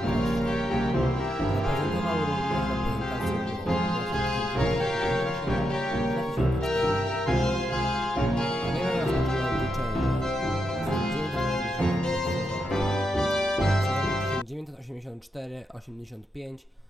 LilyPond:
<<
  \new Staff \with { instrumentName = "Bandoneon" } { \time 4/4 \key f \minor \tempo 4 = 133 << { f''4 g''8 g''8 c''8 e''4 f''8~ | f''2~ f''8 g''4 g''8 | f''4 aes''4 bes''8 g''4 f''8 | g''8 g''4 r4 bes''4 bes''8 |
c'''4 aes''4 f''8 aes''4 bes''8 | g''8 g''4 r4 c'''4 c'''8 | aes''4 c'''4 des'''8 c'''4 c'''8 | b''4 d'''4 e'''8 g''4 g''8 | } \\ { <bes' des''>2 <e' g'>8 <g' bes'>4 <aes' c''>8~ | <aes' c''>2~ <aes' c''>8 c''4. | <aes' c''>4 <c'' f''>4 <des'' f''>8 <bes' des''>4. | <bes' des''>8 <bes' des''>4. r8 <e'' g''>4. |
<f'' aes''>4 <c'' f''>4 <bes' des''>8 <des'' f''>4. | <c'' e''>8 <c'' e''>2 <e'' g''>4. | <c'' f''>4 <f'' aes''>4 bes''2 | <d'' g''>4 <g'' b''>4 <g'' c'''>8 <c'' e''>4. | } >> }
  \new Staff \with { instrumentName = "Violin" } { \time 4/4 \key f \minor f'4 g'8 g'8 c'8 e'4 f'8~ | f'2~ f'8 g'4 g'8 | f'4 aes'4 bes'8 g'4 f'8 | g'8 g'4 r4 bes'4 bes'8 |
c''4 aes'4 f'8 aes'4 bes'8 | g'8 g'4 r4 c''4 c''8 | aes'4 c''4 des''8 c''4 c''8 | b'4 d''4 e''8 g'4 g'8 | }
  \new Staff \with { instrumentName = "Upright piano" } { \clef bass \time 4/4 \key f \minor <bes,, bes, des g bes g'>4. <bes,, bes, des g bes g'>8 <c, c e bes c' g'>8 r8 <g,, g, e bes c' g'>8 r8 | <f, f aes c' aes'>4. <c, c f aes c' aes'>4. <f, f aes c' aes'>8 r8 | <f, f aes c' aes'>8 r8 <c, c f aes c' aes'>8 r8 <bes,, bes, des f bes f'>8 r8 <f,, f, des f bes f'>8 r8 | <bes,, bes, des g bes g'>8 r8 <bes,, bes, des g bes g'>8 r8 <c, c e g e'>8 r8 <g,, g, c e g e'>8 r8 |
<c, c f aes f'>8 r8 <c, c f aes f'>8 r8 <bes,, bes, des f bes f'>8 r8 <f,, f, des f bes f'>8 r32 a,,32 bes,,32 b,,32 | <c, c e g e'>8 r8 <g,, g, c e g e'>8 r8 <c, c e g e'>8 r8 <g,, g, c e g e'>8 r32 d,32 ees,32 e,32 | <f, c f aes f'>8 r8 <c, c f aes f'>8 r8 <f, des f bes c' f'>8 r8 <f, des f bes c' f'>8 r32 e,32 f,32 ges,32 | <g,, g, d g b g'>8 r8 <d, d g b g'>8 r8 <g,, g, e g c' g'>8 r8 <g,, g, e g c' g'>8 r32 f,,32 ges,,32 r32 | }
  \new Staff \with { instrumentName = "Double bass" } { \clef bass \time 4/4 \key f \minor bes,,4. bes,,8 c,8 r8 g,,8 r8 | f,4. c,4. f,8 r8 | f,8 r8 c,8 r8 bes,,8 r8 f,,8 r8 | bes,,8 r8 bes,,8 r8 c,8 r8 g,,8 r8 |
c,8 r8 c,8 r8 bes,,8 r8 f,,8 bes,,8 | c,8 r8 g,,8 r8 c,8 r8 g,,8 ees,8 | f,8 r8 c,8 r8 f,8 r8 f,8 f,,8 | g,,8 r8 d,8 r8 g,,8 r8 g,,8 ges,,8 | }
>>